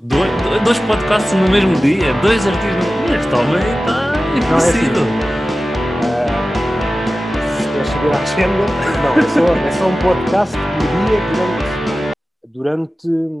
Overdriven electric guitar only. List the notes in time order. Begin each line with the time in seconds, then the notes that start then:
0.11 E2 B2 E3
0.38 A2 E3 A3
0.92 D3 A3 D4
1.46 E2 B2 E3
1.73 E2 B2
1.99 G2 D3 G3
2.25 E2 B2 E3
2.53 A2 E3 A3
3.05 D3 A3 D4
3.58 E2 B2 E3
3.87 E2 B2
4.14 G2 D3 G3
4.39 E2 B2 E3
4.65 A2 E3 A3
5.19 D3 A3 D4
5.73 E2 B2 E3
6.01 E2 B2
6.27 G2 D3 G3
6.53 E2 B2 E3
6.79 A2 E3 A3
7.33 D3 A3 D4
7.86 E2 B2 E3
8.12 D3 A3 D4
8.40 E2 B2 E3
8.67 E2 B2 E3
8.94 A2 E3 A3
9.46 D3 A3 D4
9.99 E2 B2 E3
10.26 E2 B2
10.53 G2 D3 G3
10.79 E2 B2 E3
11.05 A2 E3 A3
11.58 D3 A3 D4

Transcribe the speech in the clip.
Dois, dois podcasts no mesmo dia. Dois artigos no mesmo... Mas este homem está é assim, enfurecido. Ah, se queres saber a agenda, não, é só, é só um podcast por dia durante, durante